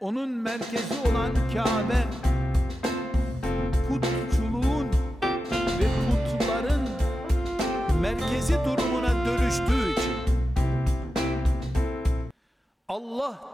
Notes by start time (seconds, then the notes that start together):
0.46 snare
0.61 snare
0.76 snare
0.91 snare
1.05 F1 C4 F4 A4, kick, closed hi-hat, low conga
1.20 high conga
1.34 C2 C4 F4 C5, kick, closed hi-hat, muted conga
1.51 high conga
1.64 F1 C4 F4 G4 A4 C5, snare, closed hi-hat, muted conga
1.94 A1, kick, closed hi-hat, muted conga, high conga
2.09 snare, low conga
2.23 C2 C4 F4 G4, kick, closed hi-hat, high conga
2.54 F2, kick, closed hi-hat, muted conga
2.69 snare
2.83 C4 F4 A4 C5, snare, closed hi-hat, muted conga, high conga
3.14 F1, kick, open hi-hat, muted conga, high conga
3.28 E1
3.43 F1 C4 F4 A4, closed hi-hat, muted conga, low conga
3.58 high conga
3.72 C4 F4 A4, kick, closed hi-hat, muted conga
3.87 C2, high conga
4.02 C4 F4 A4 C5, snare, closed hi-hat
4.32 A#1, kick, closed hi-hat, muted conga, high conga
4.47 F1, low conga
4.62 C4 F4 A4, kick, closed hi-hat, muted conga, high conga
4.92 G1, kick, closed hi-hat, muted conga
5.22 C4 F4 G4 A4 C5, muted conga, high conga
5.51 A1 F4, snare, muted conga, high conga
5.66 E1, snare
5.81 F1 C4 F4 A4, kick, crash, muted conga, low conga
5.96 high conga
6.10 C2 D4, kick, closed hi-hat
6.26 high conga
6.40 A1 C4 F4 G4 A4 C5, snare, closed hi-hat
6.65 B3
6.70 C4, kick, closed hi-hat, muted conga, high conga
6.84 A1, snare, low conga
6.99 C4 F4 A4, kick, closed hi-hat, high conga
7.15 muted upright bass stroke
7.25 E4
7.29 G1 F4, kick, closed hi-hat, muted conga
7.45 snare
7.59 C4 F4 G4 A4 C5, snare, closed hi-hat, high conga
7.88 E1 F4, kick, closed hi-hat, muted conga, high conga
8.18 F1 C4 F4 G#4, closed hi-hat, muted conga, low conga
8.24 A4
8.33 high conga
8.48 C2 D4, kick, closed hi-hat, muted conga
8.64 high conga
8.77 A1 C4 E4 F4 A4 C5, snare, closed hi-hat, muted conga
9.08 F4, kick, closed hi-hat, muted conga, high conga
9.22 E1, snare, low conga
9.37 F1 C4 F4 C5, kick, closed hi-hat, muted conga, high conga
9.66 G1 A4, kick, closed hi-hat, muted conga
9.96 A#1 C4 F4 A4 C5, snare, closed hi-hat, high conga
10.27 B1, kick, closed hi-hat, high conga
10.56 C2 C4 E4 G4, kick, closed hi-hat, low conga
10.72 high conga
10.86 G1, kick, closed hi-hat, muted conga
11.02 high conga
11.16 C2 C4 E4 G4 C5, snare, closed hi-hat
11.45 kick, closed hi-hat, muted conga, high conga
11.60 C2, snare, low conga
11.75 C4 E4 A4, kick, closed hi-hat, high conga
11.90 muted upright bass stroke
12.05 A#1, kick, closed hi-hat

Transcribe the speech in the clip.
onun merkezi olan Kabe putçuluğun ve putların merkezi durumuna dönüştüğü için Allah